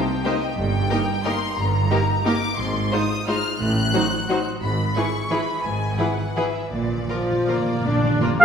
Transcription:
0.00 0.25 G5 medium
0.25 0.33 A#3 soft
0.25 0.33 D#4 medium
0.25 0.33 G4 soft
0.25 0.33 C5 soft
0.25 0.41 D#5 medium
0.42 0.57 G5 medium
0.57 0.85 G1 medium
0.57 0.85 G2 medium
0.57 1.24 G5 medium
0.90 0.99 A#3 soft
0.90 0.99 D#4 soft
0.90 0.98 G4 medium
0.90 0.98 A#4 soft
1.25 1.33 A#3 medium
1.25 1.33 D#4 soft
1.25 1.33 G4 soft
1.25 1.33 A#4 medium
1.25 1.58 C6 medium
1.58 1.85 G1 medium
1.58 1.85 G2 medium
1.58 2.26 A#5 medium
1.91 1.99 A#3 medium
1.91 1.99 D#4 medium
1.91 1.99 G4 medium
1.91 1.99 A#4 soft
2.25 2.33 A#3 soft
2.25 2.33 D#4 medium
2.25 2.34 G4 soft
2.25 2.34 A#4 medium
2.25 2.58 D6 medium
2.58 2.86 G#1 medium
2.58 2.86 G#2 medium
2.58 2.92 C6 medium
2.92 3.00 G#3 medium
2.92 3.00 D#4 medium
2.92 3.01 F4 medium
2.92 3.00 C5 medium
2.92 3.27 D#6 medium
3.27 3.35 G#3 soft
3.27 3.36 D#4 medium
3.27 3.35 F4 soft
3.27 3.35 C5 soft
3.27 3.60 F6 medium
3.60 3.88 A1 medium
3.60 3.88 A2 medium
3.60 4.45 F#6 medium
3.93 4.02 F#3 soft
3.93 4.02 D#4 medium
3.93 4.01 F#4 medium
3.93 4.02 C5 soft
4.29 4.37 F#3 medium
4.29 4.38 D#4 soft
4.29 4.37 F#4 soft
4.29 4.37 C5 soft
4.62 4.91 G#1 medium
4.62 4.90 G#2 medium
4.62 4.94 B5 medium
4.96 5.05 E3 soft
4.96 5.05 E4 soft
4.96 5.04 G#4 soft
4.96 5.04 B4 soft
4.96 5.31 C#6 medium
5.30 5.40 E3 soft
5.30 5.40 E4 soft
5.30 5.39 G#4 soft
5.30 5.38 B4 soft
5.30 5.64 B5 medium
5.64 5.93 G#1 medium
5.64 5.93 G#2 medium
5.64 5.99 G#5 medium
5.99 6.07 E3 soft
5.99 6.07 E4 soft
5.99 6.07 G#4 soft
5.99 6.07 B4 soft
5.99 6.36 F#5 medium
6.36 6.44 E3 soft
6.36 6.44 E4 soft
6.36 6.44 G#4 soft
6.36 6.44 B4 soft
6.36 6.72 E5 medium
6.71 7.03 A#1 soft
6.71 7.03 A#2 medium
6.71 6.79 A#2 soft
6.71 8.37 D5 medium
6.80 6.87 A#2 soft
6.88 6.95 A#2 soft
6.96 7.03 A#2 soft
7.04 7.12 A#2 soft
7.09 7.21 A#2 soft
7.09 7.46 F3 medium
7.09 7.17 F4 soft
7.09 7.17 A#4 soft
7.23 7.30 A#2 soft
7.31 7.38 A#2 soft
7.40 7.47 A#2 soft
7.48 7.55 A#2 soft
7.48 7.85 A#3 soft
7.48 7.57 F4 soft
7.48 7.57 A#4 soft
7.56 7.63 A#2 soft
7.64 7.71 A#2 soft
7.72 7.78 A#2 soft
7.79 7.86 A#2 soft
7.85 8.15 A#1 soft
7.85 8.15 A#2 soft
7.85 7.93 A#2 soft
7.85 8.21 D4 medium
7.95 8.01 A#2 soft
8.02 8.09 A#2 soft
8.10 8.17 A#2 soft
8.19 8.26 A#2 medium
8.19 8.29 A#3 medium
8.19 8.29 F4 soft
8.19 8.29 A#4 soft
8.27 8.34 A#2 soft
8.35 8.42 A#2 medium
8.40 8.45 G#3 soft
8.40 8.45 G#4 soft
8.40 8.45 G#4 medium
8.40 8.45 F5 medium
8.40 8.45 G#5 medium

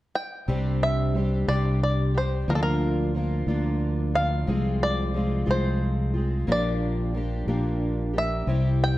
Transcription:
0.15 0.78 G5 medium
0.48 1.44 C2 medium
0.48 1.15 C3 medium
0.48 1.13 G3 medium
0.48 1.15 C4 medium
0.48 1.17 D4 medium
0.48 1.16 G4 medium
0.83 1.45 E5 medium
1.15 1.48 G3 soft
1.15 1.47 C4 medium
1.15 1.47 D4 soft
1.15 1.47 G4 soft
1.48 2.44 C2 medium
1.48 2.16 C3 soft
1.48 2.15 G3 soft
1.48 2.15 C4 soft
1.48 2.15 D4 medium
1.48 2.13 G4 medium
1.48 1.79 D5 medium
1.83 2.13 D5 medium
2.14 2.49 C4 soft
2.14 2.49 D4 soft
2.14 2.48 G4 soft
2.14 2.47 C5 medium
2.48 3.44 D2 medium
2.48 3.15 D3 medium
2.48 3.14 F3 medium
2.48 3.15 A#3 medium
2.48 3.16 D4 medium
2.48 3.17 F4 medium
2.48 2.55 A#4 medium
2.55 2.62 A4 medium
2.63 4.20 A#4 medium
3.15 3.48 F3 soft
3.15 3.48 A#3 medium
3.15 3.47 D4 medium
3.15 3.47 F4 medium
3.47 4.44 D2 medium
3.47 4.16 D3 medium
3.47 4.47 F3 medium
3.47 4.15 A#3 medium
3.47 4.15 D4 medium
3.47 4.14 F4 medium
4.14 4.48 A#3 soft
4.14 4.48 D4 soft
4.14 4.48 F4 soft
4.14 4.78 F5 medium
4.47 5.44 C2 medium
4.47 5.14 C3 medium
4.47 5.14 F3 medium
4.47 5.14 G#3 medium
4.47 5.15 C4 medium
4.47 5.16 F4 medium
4.83 5.51 D5 medium
5.14 5.46 F3 medium
5.14 5.46 G#3 soft
5.14 5.46 C4 medium
5.14 5.45 F4 medium
5.46 6.44 C2 medium
5.46 6.15 C3 soft
5.46 6.15 F3 soft
5.46 6.14 G#3 medium
5.46 6.14 C4 soft
5.46 6.12 F4 medium
5.51 6.53 C5 medium
6.14 6.48 G#3 soft
6.14 6.48 C4 soft
6.14 6.48 F4 soft
6.47 7.44 A#1 medium
6.47 7.14 A#2 medium
6.47 7.13 F3 medium
6.47 7.15 A#3 medium
6.47 7.15 D4 medium
6.47 7.17 G4 medium
6.52 8.13 D5 medium
7.14 7.48 F3 soft
7.14 7.47 A#3 soft
7.14 7.47 D4 soft
7.14 7.47 G4 medium
7.47 8.44 A#1 medium
7.47 8.16 A#2 soft
7.47 8.15 F3 medium
7.47 8.15 A#3 medium
7.47 8.14 D4 medium
7.47 8.12 G4 medium
8.13 8.48 A#3 soft
8.13 8.48 D4 soft
8.13 8.48 G4 soft
8.18 8.83 E5 medium
8.47 8.97 C2 medium
8.47 8.97 C3 medium
8.47 8.97 G3 medium
8.47 8.97 C4 medium
8.47 8.97 E4 medium
8.47 8.97 G4 medium
8.84 8.97 G5 medium

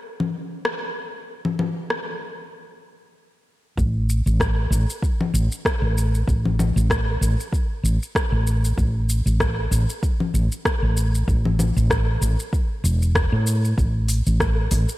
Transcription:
0.00 3.15 A1 medium
0.20 low conga medium
0.65 cross-stick loud
1.45 low conga medium
1.59 low conga medium
1.90 cross-stick medium
3.77 4.20 A1 loud
3.77 kick loud
3.77 shaker soft
4.09 shaker medium
4.26 4.66 A1 medium
4.26 shaker soft
4.40 kick loud
4.40 cross-stick loud
4.40 shaker soft
4.70 4.84 A1 loud
4.70 shaker medium
4.90 shaker soft
5.03 kick loud
5.03 shaker soft
5.21 low conga medium
5.34 5.47 A1 medium
5.34 shaker medium
5.52 shaker soft
5.65 kick loud
5.65 cross-stick loud
5.65 shaker soft
5.82 6.22 A1 medium
5.98 shaker medium
6.15 shaker soft
6.28 6.70 A1 loud
6.28 kick loud
6.28 shaker soft
6.45 low conga medium
6.59 low conga medium
6.59 shaker medium
6.76 7.16 A1 medium
6.76 shaker soft
6.90 kick loud
6.90 cross-stick loud
6.90 shaker soft
7.21 7.35 A1 medium
7.21 shaker medium
7.40 shaker soft
7.53 kick loud
7.53 shaker soft
7.83 7.97 A1 medium
7.83 shaker medium
8.02 shaker soft
8.15 kick loud
8.15 cross-stick loud
8.15 shaker soft
8.32 8.72 A1 medium
8.47 shaker medium
8.65 shaker soft
8.78 9.20 A1 loud
8.78 kick loud
8.78 shaker soft
9.09 shaker medium
9.26 9.66 A1 medium
9.26 shaker soft
9.40 kick loud
9.40 cross-stick loud
9.40 shaker soft
9.71 9.85 A1 loud
9.71 shaker medium
9.90 shaker soft
10.03 kick loud
10.03 shaker soft
10.20 low conga medium
10.34 10.47 A1 medium
10.34 shaker medium
10.52 shaker soft
10.65 kick loud
10.65 cross-stick loud
10.65 shaker soft
10.82 11.22 A1 medium
10.97 shaker medium
11.15 shaker soft
11.28 11.70 A1 loud
11.28 kick loud
11.28 shaker soft
11.45 low conga medium
11.59 low conga medium
11.59 shaker medium
11.76 12.16 A1 medium
11.76 shaker soft
11.90 kick loud
11.90 cross-stick loud
11.90 shaker soft
12.21 12.35 A1 medium
12.21 shaker medium
12.40 shaker soft
12.53 kick loud
12.53 shaker soft
12.84 13.26 E1 loud
12.84 shaker medium
13.02 shaker soft
13.15 kick loud
13.15 cross-stick loud
13.15 shaker soft
13.32 13.72 A2 loud
13.47 shaker medium
13.64 shaker soft
13.78 14.20 A1 loud
13.78 kick loud
13.78 shaker soft
14.09 open hi-hat medium
14.09 shaker medium
14.27 14.66 A1 medium
14.27 shaker soft
14.40 kick loud
14.40 cross-stick loud
14.40 shaker soft
14.71 14.85 A1 loud
14.71 open hi-hat medium
14.71 shaker medium
14.89 shaker soft

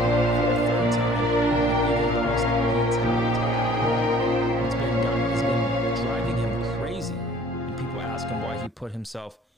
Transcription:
0.00 2.24 A#1 medium
0.00 2.23 A#2 medium
0.00 2.24 F3 medium
0.00 0.79 C5 medium
0.00 2.24 D5 medium
0.04 0.41 A#1 medium
0.04 0.41 A#2 medium
0.04 0.78 D4 medium
0.04 0.79 F5 medium
0.42 0.75 F4 soft
0.42 0.75 A#4 medium
0.42 0.75 D5 medium
0.78 1.15 A#1 medium
0.78 1.15 A#2 medium
0.78 2.25 D4 medium
0.78 2.26 A#4 medium
0.78 1.14 D5 medium
1.15 1.49 F4 soft
1.15 1.49 A#4 soft
1.15 1.52 D5 medium
1.15 1.49 D5 medium
1.51 1.88 A#1 medium
1.51 1.88 A#2 medium
1.51 1.89 G5 medium
1.88 2.23 F4 soft
1.88 2.23 A#4 medium
1.88 2.23 D5 medium
1.88 2.26 F5 medium
2.09 5.99 A#2 medium
2.14 6.04 F4 soft
2.18 6.08 A#4 soft
2.22 2.63 A#1 medium
2.22 2.63 A#2 medium
2.22 6.64 F3 medium
2.22 6.12 C#4 soft
2.22 6.64 C#4 medium
2.27 6.77 A#1 medium
2.27 6.77 A#2 medium
2.27 3.04 C#4 medium
2.27 3.02 A#4 medium
2.27 2.64 F5 medium
2.64 2.99 F4 soft
2.64 2.99 A#4 soft
2.64 2.99 C#5 soft
2.64 4.61 G5 medium
3.02 3.41 A#1 medium
3.02 3.41 A#2 medium
3.02 4.62 D#4 medium
3.02 3.42 G4 medium
3.41 3.78 F4 soft
3.41 3.82 G#4 medium
3.41 3.78 A#4 soft
3.41 3.78 C#5 soft
3.81 4.20 A#1 medium
3.81 4.20 A#2 medium
3.81 4.21 A#4 medium
4.20 4.58 C#4 soft
4.20 4.58 F4 soft
4.20 4.58 A#4 soft
4.20 4.61 C5 medium
4.59 5.01 A#1 soft
4.59 5.01 A#2 soft
4.59 6.77 C#4 medium
4.59 6.75 C#5 medium
4.59 6.81 F5 medium
5.02 5.39 F4 soft
5.02 5.39 A#4 soft
5.02 5.39 C#5 soft
5.42 5.82 A#1 medium
5.42 5.82 A#2 soft
5.82 6.18 F4 soft
5.82 6.19 A#4 soft
5.82 6.19 C#5 soft
6.23 6.61 A#1 soft
6.23 6.61 A#2 soft
6.62 6.97 F4 soft
6.62 6.97 A#4 soft
6.62 6.97 C#5 soft
7.01 8.67 F1 soft
7.01 8.67 F2 soft
7.01 8.67 F3 soft
7.01 8.67 C4 soft
7.01 8.67 G#4 soft
7.01 8.67 F5 soft
7.01 triangle soft
7.28 8.67 C4 soft
7.40 8.00 C3 soft
7.53 8.67 F4 soft
7.78 8.38 F4 soft
7.78 8.52 C5 soft
8.03 8.67 F5 soft
8.15 8.67 G#4 soft
8.29 8.67 G#5 soft
8.52 8.67 C5 soft

